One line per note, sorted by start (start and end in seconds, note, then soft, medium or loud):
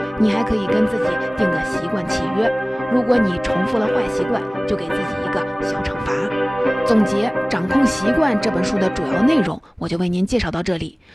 0.00 0.26 C2 medium
0.00 1.04 C3 medium
0.00 0.32 B3 medium
0.00 0.32 D4 medium
0.00 0.33 G4 medium
0.00 0.33 B4 loud
0.00 1.04 D5 medium
0.32 0.61 C2 medium
0.32 0.57 B3 medium
0.32 0.57 D4 medium
0.32 0.57 G4 medium
0.32 0.57 B4 medium
0.67 0.96 C2 medium
0.67 0.92 B3 medium
0.67 0.92 D4 medium
0.67 0.92 G4 medium
0.67 0.92 B4 medium
1.02 1.31 C2 medium
1.02 2.05 C3 medium
1.02 1.28 C4 medium
1.02 1.28 D#4 medium
1.02 1.28 G4 medium
1.02 1.28 C5 medium
1.37 1.66 C2 medium
1.37 1.63 C4 medium
1.37 1.63 D#4 medium
1.37 1.63 G4 medium
1.37 1.63 C5 medium
1.72 2.01 C2 medium
1.72 1.98 C4 medium
1.72 1.98 D#4 medium
1.72 1.98 G4 medium
1.72 1.98 D#5 medium
2.08 2.37 C2 medium
2.08 2.33 C4 medium
2.08 2.33 D#4 medium
2.08 2.33 G4 medium
2.08 2.34 C5 medium
2.43 2.72 C2 medium
2.43 2.68 C4 medium
2.43 2.68 D#4 medium
2.43 2.68 G4 medium
2.43 2.69 C5 medium
2.78 3.07 C2 medium
2.78 3.03 C4 medium
2.78 3.03 D#4 medium
2.78 3.03 G4 medium
2.78 3.03 C5 medium
3.14 3.42 C2 medium
3.14 3.38 C4 medium
3.14 3.38 D#4 medium
3.14 3.39 G4 medium
3.14 3.39 C5 medium
3.48 3.78 C2 medium
3.48 3.73 C4 medium
3.48 3.73 D#4 medium
3.48 3.73 G4 medium
3.48 3.73 C5 loud
3.83 4.13 C2 medium
3.83 4.86 C3 medium
3.83 4.08 B3 medium
3.83 4.09 D4 medium
3.83 4.09 G4 medium
3.83 4.09 B4 medium
4.19 4.48 C2 medium
4.19 4.43 B3 medium
4.19 4.44 D4 medium
4.19 4.44 G4 medium
4.19 4.44 B4 medium
4.54 4.83 C2 medium
4.54 4.79 B3 medium
4.54 4.79 D4 medium
4.54 4.79 G4 medium
4.54 4.79 D5 medium
4.89 5.18 C2 medium
4.89 5.14 B3 medium
4.89 5.14 D4 medium
4.89 5.14 G4 medium
4.89 5.14 D5 medium
5.24 5.53 C2 medium
5.24 5.50 B3 medium
5.24 5.50 D4 medium
5.24 5.50 G4 medium
5.24 5.50 D5 medium
5.59 5.88 C2 medium
5.59 5.84 B3 medium
5.59 5.84 D4 medium
5.59 5.84 G4 medium
5.59 5.85 B4 medium
5.94 6.23 C2 medium
5.94 6.19 B3 medium
5.94 6.20 D4 medium
5.94 6.20 G4 medium
5.94 6.20 B4 medium
6.30 6.59 C2 medium
6.30 6.55 B3 medium
6.30 6.55 D4 medium
6.30 6.55 G4 medium
6.30 6.55 B4 loud
6.65 6.94 C2 medium
6.65 7.67 C3 medium
6.65 6.90 C4 medium
6.65 6.90 D#4 medium
6.65 6.90 G4 medium
6.65 6.90 C5 loud
6.99 7.29 C2 medium
6.99 7.25 C4 medium
6.99 7.25 D#4 medium
6.99 7.25 G4 medium
6.99 7.25 C5 medium
7.34 7.64 C2 medium
7.34 7.60 C4 medium
7.34 7.60 D#4 medium
7.34 7.60 G4 medium
7.34 7.60 C5 medium
7.69 8.00 C2 medium
7.69 7.95 C4 medium
7.69 7.95 D#4 medium
7.69 7.95 G4 medium
7.69 7.95 C5 loud
8.04 8.34 C2 medium
8.04 8.30 C4 medium
8.04 8.30 D#4 medium
8.04 8.30 G4 medium
8.04 8.30 D#5 medium
8.40 8.70 C2 medium
8.40 8.65 C4 medium
8.40 8.66 D#4 medium
8.40 8.66 G4 medium
8.40 8.66 B4 medium
8.76 9.05 C2 medium
8.76 9.01 C4 medium
8.76 9.01 D#4 medium
8.76 9.01 G4 medium
8.76 9.01 D#5 medium
9.11 9.40 C2 medium
9.11 9.36 C4 medium
9.11 9.36 D#4 medium
9.11 9.36 G4 medium
9.11 9.36 C5 loud